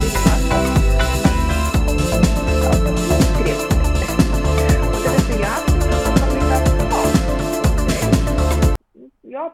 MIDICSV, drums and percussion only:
0, 0, Header, 1, 2, 480
1, 0, Start_track
1, 0, Tempo, 491803
1, 1700, Time_signature, 4, 2, 24, 8
1, 8545, End_track
2, 0, Start_track
2, 0, Title_t, "Drums"
2, 11, Note_on_c, 9, 46, 113
2, 17, Note_on_c, 9, 63, 87
2, 109, Note_off_c, 9, 46, 0
2, 115, Note_off_c, 9, 63, 0
2, 154, Note_on_c, 9, 82, 75
2, 252, Note_off_c, 9, 82, 0
2, 252, Note_on_c, 9, 38, 104
2, 257, Note_on_c, 9, 82, 63
2, 260, Note_on_c, 9, 36, 113
2, 349, Note_off_c, 9, 38, 0
2, 354, Note_off_c, 9, 82, 0
2, 358, Note_off_c, 9, 36, 0
2, 387, Note_on_c, 9, 63, 65
2, 390, Note_on_c, 9, 82, 50
2, 485, Note_off_c, 9, 63, 0
2, 488, Note_off_c, 9, 82, 0
2, 498, Note_on_c, 9, 46, 93
2, 501, Note_on_c, 9, 64, 93
2, 596, Note_off_c, 9, 46, 0
2, 599, Note_off_c, 9, 64, 0
2, 636, Note_on_c, 9, 37, 82
2, 645, Note_on_c, 9, 82, 70
2, 733, Note_off_c, 9, 37, 0
2, 735, Note_on_c, 9, 63, 93
2, 740, Note_on_c, 9, 36, 119
2, 742, Note_off_c, 9, 82, 0
2, 742, Note_on_c, 9, 82, 58
2, 832, Note_off_c, 9, 63, 0
2, 838, Note_off_c, 9, 36, 0
2, 839, Note_off_c, 9, 82, 0
2, 878, Note_on_c, 9, 82, 46
2, 976, Note_off_c, 9, 82, 0
2, 978, Note_on_c, 9, 64, 78
2, 983, Note_on_c, 9, 46, 107
2, 1076, Note_off_c, 9, 64, 0
2, 1081, Note_off_c, 9, 46, 0
2, 1112, Note_on_c, 9, 63, 61
2, 1117, Note_on_c, 9, 82, 69
2, 1209, Note_off_c, 9, 63, 0
2, 1215, Note_off_c, 9, 82, 0
2, 1220, Note_on_c, 9, 36, 116
2, 1222, Note_on_c, 9, 38, 106
2, 1235, Note_on_c, 9, 82, 65
2, 1318, Note_off_c, 9, 36, 0
2, 1319, Note_off_c, 9, 38, 0
2, 1332, Note_off_c, 9, 82, 0
2, 1349, Note_on_c, 9, 64, 80
2, 1360, Note_on_c, 9, 82, 48
2, 1447, Note_off_c, 9, 64, 0
2, 1457, Note_off_c, 9, 82, 0
2, 1463, Note_on_c, 9, 63, 90
2, 1468, Note_on_c, 9, 46, 93
2, 1561, Note_off_c, 9, 63, 0
2, 1566, Note_off_c, 9, 46, 0
2, 1603, Note_on_c, 9, 82, 76
2, 1698, Note_on_c, 9, 42, 75
2, 1700, Note_on_c, 9, 36, 111
2, 1701, Note_off_c, 9, 82, 0
2, 1703, Note_on_c, 9, 82, 62
2, 1795, Note_off_c, 9, 42, 0
2, 1798, Note_off_c, 9, 36, 0
2, 1800, Note_off_c, 9, 82, 0
2, 1834, Note_on_c, 9, 82, 53
2, 1836, Note_on_c, 9, 42, 53
2, 1932, Note_off_c, 9, 82, 0
2, 1934, Note_off_c, 9, 42, 0
2, 1934, Note_on_c, 9, 62, 47
2, 1935, Note_on_c, 9, 46, 103
2, 1940, Note_on_c, 9, 63, 85
2, 2032, Note_off_c, 9, 46, 0
2, 2032, Note_off_c, 9, 62, 0
2, 2037, Note_off_c, 9, 63, 0
2, 2072, Note_on_c, 9, 42, 56
2, 2081, Note_on_c, 9, 82, 75
2, 2170, Note_off_c, 9, 42, 0
2, 2176, Note_on_c, 9, 38, 113
2, 2179, Note_off_c, 9, 82, 0
2, 2180, Note_on_c, 9, 36, 114
2, 2185, Note_on_c, 9, 82, 66
2, 2190, Note_on_c, 9, 42, 86
2, 2274, Note_off_c, 9, 38, 0
2, 2277, Note_off_c, 9, 36, 0
2, 2282, Note_off_c, 9, 82, 0
2, 2287, Note_off_c, 9, 42, 0
2, 2301, Note_on_c, 9, 42, 54
2, 2304, Note_on_c, 9, 63, 61
2, 2309, Note_on_c, 9, 82, 47
2, 2398, Note_off_c, 9, 42, 0
2, 2401, Note_off_c, 9, 63, 0
2, 2406, Note_off_c, 9, 82, 0
2, 2413, Note_on_c, 9, 62, 67
2, 2418, Note_on_c, 9, 46, 94
2, 2419, Note_on_c, 9, 64, 74
2, 2510, Note_off_c, 9, 62, 0
2, 2516, Note_off_c, 9, 46, 0
2, 2517, Note_off_c, 9, 64, 0
2, 2552, Note_on_c, 9, 42, 67
2, 2562, Note_on_c, 9, 82, 82
2, 2650, Note_off_c, 9, 42, 0
2, 2653, Note_on_c, 9, 63, 80
2, 2659, Note_on_c, 9, 36, 115
2, 2660, Note_off_c, 9, 82, 0
2, 2660, Note_on_c, 9, 42, 78
2, 2665, Note_on_c, 9, 82, 59
2, 2750, Note_off_c, 9, 63, 0
2, 2757, Note_off_c, 9, 36, 0
2, 2758, Note_off_c, 9, 42, 0
2, 2763, Note_off_c, 9, 82, 0
2, 2788, Note_on_c, 9, 62, 47
2, 2797, Note_on_c, 9, 82, 53
2, 2886, Note_off_c, 9, 62, 0
2, 2892, Note_on_c, 9, 64, 76
2, 2895, Note_off_c, 9, 82, 0
2, 2895, Note_on_c, 9, 46, 104
2, 2990, Note_off_c, 9, 64, 0
2, 2992, Note_off_c, 9, 46, 0
2, 3022, Note_on_c, 9, 63, 67
2, 3025, Note_on_c, 9, 82, 78
2, 3120, Note_off_c, 9, 63, 0
2, 3123, Note_off_c, 9, 82, 0
2, 3123, Note_on_c, 9, 38, 102
2, 3133, Note_on_c, 9, 82, 64
2, 3136, Note_on_c, 9, 42, 90
2, 3139, Note_on_c, 9, 36, 112
2, 3220, Note_off_c, 9, 38, 0
2, 3230, Note_off_c, 9, 82, 0
2, 3234, Note_off_c, 9, 42, 0
2, 3237, Note_off_c, 9, 36, 0
2, 3265, Note_on_c, 9, 64, 79
2, 3268, Note_on_c, 9, 62, 69
2, 3270, Note_on_c, 9, 82, 51
2, 3363, Note_off_c, 9, 64, 0
2, 3365, Note_off_c, 9, 62, 0
2, 3368, Note_off_c, 9, 82, 0
2, 3376, Note_on_c, 9, 63, 86
2, 3377, Note_on_c, 9, 46, 95
2, 3473, Note_off_c, 9, 63, 0
2, 3475, Note_off_c, 9, 46, 0
2, 3507, Note_on_c, 9, 42, 53
2, 3516, Note_on_c, 9, 82, 74
2, 3604, Note_off_c, 9, 42, 0
2, 3610, Note_on_c, 9, 62, 53
2, 3614, Note_off_c, 9, 82, 0
2, 3615, Note_on_c, 9, 82, 63
2, 3617, Note_on_c, 9, 42, 77
2, 3619, Note_on_c, 9, 36, 109
2, 3707, Note_off_c, 9, 62, 0
2, 3713, Note_off_c, 9, 82, 0
2, 3714, Note_off_c, 9, 42, 0
2, 3716, Note_off_c, 9, 36, 0
2, 3750, Note_on_c, 9, 42, 50
2, 3757, Note_on_c, 9, 82, 54
2, 3848, Note_off_c, 9, 42, 0
2, 3852, Note_on_c, 9, 63, 80
2, 3854, Note_off_c, 9, 82, 0
2, 3856, Note_on_c, 9, 46, 92
2, 3950, Note_off_c, 9, 63, 0
2, 3954, Note_off_c, 9, 46, 0
2, 3986, Note_on_c, 9, 42, 69
2, 3996, Note_on_c, 9, 82, 74
2, 4084, Note_off_c, 9, 42, 0
2, 4090, Note_on_c, 9, 38, 110
2, 4094, Note_off_c, 9, 82, 0
2, 4095, Note_on_c, 9, 62, 74
2, 4099, Note_on_c, 9, 36, 112
2, 4099, Note_on_c, 9, 82, 73
2, 4102, Note_on_c, 9, 42, 82
2, 4188, Note_off_c, 9, 38, 0
2, 4192, Note_off_c, 9, 62, 0
2, 4196, Note_off_c, 9, 36, 0
2, 4196, Note_off_c, 9, 82, 0
2, 4200, Note_off_c, 9, 42, 0
2, 4226, Note_on_c, 9, 63, 63
2, 4234, Note_on_c, 9, 42, 48
2, 4241, Note_on_c, 9, 82, 49
2, 4324, Note_off_c, 9, 63, 0
2, 4332, Note_off_c, 9, 42, 0
2, 4335, Note_on_c, 9, 64, 78
2, 4339, Note_off_c, 9, 82, 0
2, 4341, Note_on_c, 9, 46, 89
2, 4433, Note_off_c, 9, 64, 0
2, 4439, Note_off_c, 9, 46, 0
2, 4465, Note_on_c, 9, 62, 46
2, 4469, Note_on_c, 9, 37, 93
2, 4471, Note_on_c, 9, 42, 60
2, 4471, Note_on_c, 9, 82, 73
2, 4562, Note_off_c, 9, 62, 0
2, 4567, Note_off_c, 9, 37, 0
2, 4568, Note_off_c, 9, 82, 0
2, 4569, Note_off_c, 9, 42, 0
2, 4577, Note_on_c, 9, 42, 88
2, 4579, Note_on_c, 9, 36, 106
2, 4579, Note_on_c, 9, 82, 69
2, 4581, Note_on_c, 9, 63, 81
2, 4674, Note_off_c, 9, 42, 0
2, 4677, Note_off_c, 9, 36, 0
2, 4677, Note_off_c, 9, 82, 0
2, 4679, Note_off_c, 9, 63, 0
2, 4712, Note_on_c, 9, 82, 50
2, 4809, Note_off_c, 9, 82, 0
2, 4814, Note_on_c, 9, 46, 108
2, 4816, Note_on_c, 9, 64, 67
2, 4911, Note_off_c, 9, 46, 0
2, 4913, Note_off_c, 9, 64, 0
2, 4938, Note_on_c, 9, 63, 66
2, 4945, Note_on_c, 9, 62, 83
2, 4952, Note_on_c, 9, 82, 74
2, 5036, Note_off_c, 9, 63, 0
2, 5043, Note_off_c, 9, 62, 0
2, 5050, Note_off_c, 9, 82, 0
2, 5055, Note_on_c, 9, 82, 68
2, 5056, Note_on_c, 9, 38, 108
2, 5060, Note_on_c, 9, 36, 111
2, 5064, Note_on_c, 9, 42, 85
2, 5153, Note_off_c, 9, 82, 0
2, 5154, Note_off_c, 9, 38, 0
2, 5157, Note_off_c, 9, 36, 0
2, 5161, Note_off_c, 9, 42, 0
2, 5190, Note_on_c, 9, 64, 88
2, 5190, Note_on_c, 9, 82, 46
2, 5191, Note_on_c, 9, 42, 55
2, 5288, Note_off_c, 9, 64, 0
2, 5288, Note_off_c, 9, 82, 0
2, 5289, Note_off_c, 9, 42, 0
2, 5292, Note_on_c, 9, 63, 77
2, 5296, Note_on_c, 9, 46, 91
2, 5299, Note_on_c, 9, 62, 55
2, 5389, Note_off_c, 9, 63, 0
2, 5394, Note_off_c, 9, 46, 0
2, 5397, Note_off_c, 9, 62, 0
2, 5428, Note_on_c, 9, 82, 72
2, 5432, Note_on_c, 9, 42, 52
2, 5526, Note_off_c, 9, 82, 0
2, 5530, Note_off_c, 9, 42, 0
2, 5541, Note_on_c, 9, 36, 108
2, 5541, Note_on_c, 9, 82, 72
2, 5544, Note_on_c, 9, 42, 82
2, 5638, Note_off_c, 9, 36, 0
2, 5638, Note_off_c, 9, 82, 0
2, 5642, Note_off_c, 9, 42, 0
2, 5667, Note_on_c, 9, 82, 54
2, 5671, Note_on_c, 9, 42, 56
2, 5765, Note_off_c, 9, 82, 0
2, 5769, Note_off_c, 9, 42, 0
2, 5773, Note_on_c, 9, 62, 82
2, 5776, Note_on_c, 9, 63, 76
2, 5777, Note_on_c, 9, 46, 97
2, 5871, Note_off_c, 9, 62, 0
2, 5874, Note_off_c, 9, 63, 0
2, 5875, Note_off_c, 9, 46, 0
2, 5907, Note_on_c, 9, 82, 79
2, 5910, Note_on_c, 9, 42, 63
2, 6005, Note_off_c, 9, 82, 0
2, 6008, Note_off_c, 9, 42, 0
2, 6012, Note_on_c, 9, 38, 112
2, 6018, Note_on_c, 9, 42, 84
2, 6021, Note_on_c, 9, 36, 107
2, 6024, Note_on_c, 9, 82, 71
2, 6110, Note_off_c, 9, 38, 0
2, 6115, Note_off_c, 9, 42, 0
2, 6118, Note_off_c, 9, 36, 0
2, 6121, Note_off_c, 9, 82, 0
2, 6145, Note_on_c, 9, 63, 59
2, 6149, Note_on_c, 9, 42, 51
2, 6149, Note_on_c, 9, 62, 51
2, 6155, Note_on_c, 9, 82, 49
2, 6243, Note_off_c, 9, 63, 0
2, 6246, Note_off_c, 9, 62, 0
2, 6247, Note_off_c, 9, 42, 0
2, 6249, Note_on_c, 9, 46, 86
2, 6252, Note_off_c, 9, 82, 0
2, 6260, Note_on_c, 9, 64, 86
2, 6347, Note_off_c, 9, 46, 0
2, 6357, Note_off_c, 9, 64, 0
2, 6391, Note_on_c, 9, 42, 63
2, 6396, Note_on_c, 9, 82, 88
2, 6489, Note_off_c, 9, 42, 0
2, 6494, Note_off_c, 9, 82, 0
2, 6496, Note_on_c, 9, 42, 87
2, 6499, Note_on_c, 9, 82, 65
2, 6500, Note_on_c, 9, 36, 108
2, 6504, Note_on_c, 9, 63, 84
2, 6594, Note_off_c, 9, 42, 0
2, 6597, Note_off_c, 9, 82, 0
2, 6598, Note_off_c, 9, 36, 0
2, 6601, Note_off_c, 9, 63, 0
2, 6631, Note_on_c, 9, 82, 50
2, 6637, Note_on_c, 9, 62, 85
2, 6728, Note_off_c, 9, 82, 0
2, 6734, Note_off_c, 9, 62, 0
2, 6740, Note_on_c, 9, 46, 109
2, 6743, Note_on_c, 9, 64, 71
2, 6838, Note_off_c, 9, 46, 0
2, 6840, Note_off_c, 9, 64, 0
2, 6875, Note_on_c, 9, 82, 86
2, 6879, Note_on_c, 9, 63, 63
2, 6972, Note_on_c, 9, 38, 111
2, 6973, Note_off_c, 9, 82, 0
2, 6977, Note_off_c, 9, 63, 0
2, 6979, Note_on_c, 9, 82, 64
2, 6980, Note_on_c, 9, 36, 110
2, 6983, Note_on_c, 9, 42, 93
2, 6986, Note_on_c, 9, 62, 54
2, 7069, Note_off_c, 9, 38, 0
2, 7077, Note_off_c, 9, 36, 0
2, 7077, Note_off_c, 9, 82, 0
2, 7080, Note_off_c, 9, 42, 0
2, 7084, Note_off_c, 9, 62, 0
2, 7105, Note_on_c, 9, 64, 92
2, 7111, Note_on_c, 9, 82, 52
2, 7203, Note_off_c, 9, 64, 0
2, 7209, Note_off_c, 9, 82, 0
2, 7210, Note_on_c, 9, 46, 83
2, 7216, Note_on_c, 9, 63, 84
2, 7308, Note_off_c, 9, 46, 0
2, 7313, Note_off_c, 9, 63, 0
2, 7347, Note_on_c, 9, 82, 81
2, 7353, Note_on_c, 9, 42, 50
2, 7445, Note_off_c, 9, 82, 0
2, 7450, Note_off_c, 9, 42, 0
2, 7453, Note_on_c, 9, 42, 90
2, 7459, Note_on_c, 9, 36, 110
2, 7460, Note_on_c, 9, 62, 82
2, 7461, Note_on_c, 9, 82, 67
2, 7551, Note_off_c, 9, 42, 0
2, 7556, Note_off_c, 9, 36, 0
2, 7558, Note_off_c, 9, 62, 0
2, 7558, Note_off_c, 9, 82, 0
2, 7589, Note_on_c, 9, 82, 52
2, 7593, Note_on_c, 9, 42, 52
2, 7687, Note_off_c, 9, 82, 0
2, 7691, Note_off_c, 9, 42, 0
2, 7693, Note_on_c, 9, 38, 66
2, 7695, Note_on_c, 9, 46, 100
2, 7697, Note_on_c, 9, 63, 85
2, 7791, Note_off_c, 9, 38, 0
2, 7792, Note_off_c, 9, 46, 0
2, 7794, Note_off_c, 9, 63, 0
2, 7818, Note_on_c, 9, 62, 55
2, 7826, Note_on_c, 9, 82, 80
2, 7827, Note_on_c, 9, 42, 63
2, 7915, Note_off_c, 9, 62, 0
2, 7924, Note_off_c, 9, 42, 0
2, 7924, Note_off_c, 9, 82, 0
2, 7930, Note_on_c, 9, 38, 112
2, 7936, Note_on_c, 9, 42, 90
2, 7938, Note_on_c, 9, 36, 108
2, 7942, Note_on_c, 9, 82, 63
2, 8028, Note_off_c, 9, 38, 0
2, 8034, Note_off_c, 9, 42, 0
2, 8036, Note_off_c, 9, 36, 0
2, 8040, Note_off_c, 9, 82, 0
2, 8068, Note_on_c, 9, 82, 51
2, 8071, Note_on_c, 9, 63, 60
2, 8073, Note_on_c, 9, 42, 52
2, 8166, Note_off_c, 9, 82, 0
2, 8169, Note_off_c, 9, 63, 0
2, 8170, Note_off_c, 9, 42, 0
2, 8176, Note_on_c, 9, 64, 82
2, 8179, Note_on_c, 9, 46, 86
2, 8274, Note_off_c, 9, 64, 0
2, 8276, Note_off_c, 9, 46, 0
2, 8301, Note_on_c, 9, 62, 75
2, 8303, Note_on_c, 9, 37, 80
2, 8308, Note_on_c, 9, 82, 75
2, 8311, Note_on_c, 9, 42, 64
2, 8399, Note_off_c, 9, 62, 0
2, 8401, Note_off_c, 9, 37, 0
2, 8406, Note_off_c, 9, 82, 0
2, 8409, Note_off_c, 9, 42, 0
2, 8415, Note_on_c, 9, 42, 87
2, 8418, Note_on_c, 9, 36, 111
2, 8420, Note_on_c, 9, 82, 72
2, 8421, Note_on_c, 9, 63, 88
2, 8512, Note_off_c, 9, 42, 0
2, 8515, Note_off_c, 9, 36, 0
2, 8518, Note_off_c, 9, 63, 0
2, 8518, Note_off_c, 9, 82, 0
2, 8545, End_track
0, 0, End_of_file